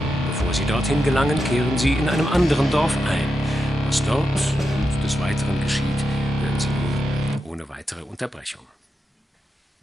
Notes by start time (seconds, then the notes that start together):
Already playing: E1 C#2 G#2 C#3
0.40 G#1, kick, floor tom, mid tom
0.89 mid tom
1.12 floor tom
1.38 B1, snare
1.85 C#2 G#2 C#3, kick
2.12 snare
2.33 C#1 C#2 G#2 C#3, kick, crash
4.35 snare
4.59 snare
4.83 kick